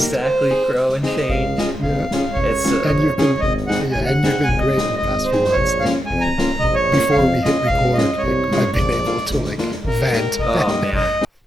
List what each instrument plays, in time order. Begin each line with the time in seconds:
0.00 accordion A#4
0.21 accordion C5
0.51 steel-string acoustic guitar C4 D#4 G#4
0.75 snare
0.89 snare
1.02 steel-string acoustic guitar C4 D#4 G#4, accordion D#5, snare
1.16 snare
1.29 tuba C#2, accordion F5, kick
1.58 steel-string acoustic guitar C#4 F4 G#4, accordion D#5, snare
1.82 tuba G#1, accordion F5, kick
2.11 steel-string acoustic guitar C#4 F4 G#4, snare
2.33 accordion C#5, kick
2.37 tuba C#2
2.64 steel-string acoustic guitar C#4 F4 G#4, snare
2.84 accordion C#5 D#5
2.90 tuba A#1, kick
3.16 steel-string acoustic guitar C#4 F4 G#4, accordion C#5, snare
3.40 tuba G#1, accordion D#5, kick
3.57 snare
3.67 steel-string acoustic guitar C4 D#4 G#4, accordion F#5, snare
3.92 tuba D#2, accordion G#5, kick
4.05 accordion F#5
4.23 steel-string acoustic guitar C4 D#4 G#4, snare
4.44 accordion G#5
4.49 tuba G#1, kick
4.58 accordion D#5
4.77 tuba F#1, steel-string acoustic guitar C4 D#4 G#4, snare
4.97 accordion D#5
5.03 tuba G#1, kick
5.25 accordion C5
5.31 tuba A#1, steel-string acoustic guitar C4 D#4 G#4, snare
5.44 snare
5.52 accordion C#5
5.57 tuba A#1, kick
5.80 accordion F5
5.84 steel-string acoustic guitar A#3 C#4 F4, snare
6.06 accordion G#5
6.10 tuba F2, kick
6.21 accordion A#5
6.38 steel-string acoustic guitar A#3 C#4 F4, snare
6.59 accordion D#5
6.64 tuba A#1, kick
6.75 accordion C#5
6.92 steel-string acoustic guitar A#3 C#4 F4, snare
7.11 accordion F5
7.17 tuba F2, kick
7.43 steel-string acoustic guitar A#3 C#4 F4, accordion D#5, snare
7.66 accordion F5, kick
7.70 tuba C#2
7.94 accordion D#5
7.98 steel-string acoustic guitar G#3 C#4 F4, snare
8.18 accordion C#5
8.23 tuba C2, kick
8.51 steel-string acoustic guitar G#3 C#4 F4, snare
8.73 tuba A#1, accordion D5, kick, snare
8.90 snare
9.05 steel-string acoustic guitar A#3 D4 F4, snare
9.17 snare
9.30 tuba D2, kick, snare
9.44 snare
9.58 steel-string acoustic guitar A#3 D4 F4, snare
9.72 snare
9.84 accordion A#4, kick, crash
10.13 steel-string acoustic guitar A#3 D#4 G4, snare
10.26 snare
10.39 accordion D#5, kick
10.67 steel-string acoustic guitar A#3 D#4 G4, snare
10.93 accordion D#5, kick
11.21 steel-string acoustic guitar C4 G#4, snare